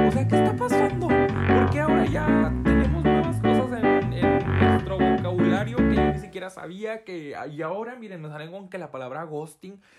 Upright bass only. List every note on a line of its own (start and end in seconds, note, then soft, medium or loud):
0.00 0.13 D2 loud
0.12 0.51 A1 loud
0.51 0.84 G1 loud
0.90 1.07 B1 loud
1.11 1.26 F1 medium
1.29 1.69 F#1 loud
1.67 2.00 C#2 loud
2.06 2.46 A1 loud
2.46 2.63 B1 medium
2.66 2.81 C#2 medium
2.84 3.25 D2 loud
3.24 3.62 A1 loud
3.62 3.95 G1 medium
4.02 4.19 B1 medium
4.22 4.37 F1 medium
4.40 4.73 F#1 loud
4.79 5.12 C#2 loud
5.18 5.51 A1 medium
5.57 5.74 B1 medium
5.77 5.93 C#2 medium
5.96 6.15 D2 loud